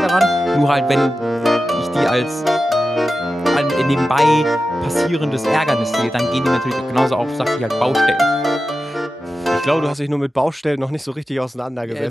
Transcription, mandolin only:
0.09 0.20 G5 medium
0.21 0.92 F5 loud
1.46 1.68 D#5 medium
1.69 2.07 D5 medium
2.08 2.31 D#5 medium
2.47 2.71 F5 medium
2.72 3.05 D#5 loud
3.08 3.31 F5 medium
3.46 3.69 D5 medium
3.70 4.15 C5 medium
4.18 4.89 A#4 loud
5.44 5.68 C5 medium
5.68 5.92 D5 medium
5.94 6.01 E5 medium
6.19 6.45 D5 loud
6.46 6.70 C5 medium
6.71 6.78 C5 medium
6.98 7.04 A4 medium
7.46 7.53 E5 medium
7.70 7.96 D5 medium
7.95 8.19 G5 loud
8.20 8.44 F5 loud
8.44 8.70 E5 medium
8.68 9.05 D5 medium
9.46 9.93 C5 medium

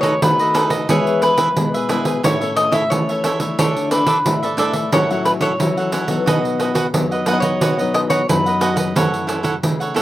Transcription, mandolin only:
0.01 0.23 C#5 medium
0.23 0.70 B4 medium
0.90 1.22 C#5 medium
1.23 2.20 B4 medium
2.25 2.56 C#5 medium
2.56 2.74 D#5 medium
2.72 2.89 E5 medium
2.90 3.38 C#5 medium
3.59 3.91 C#5 medium
3.92 4.93 B4 medium
4.94 5.25 C#5 medium
5.25 5.30 B4 medium
5.42 5.90 C#5 medium
7.33 7.40 D#5 medium
7.40 7.94 C#5 medium
7.95 8.00 D#5 loud
8.10 8.28 C#5 medium
8.29 8.76 B4 medium

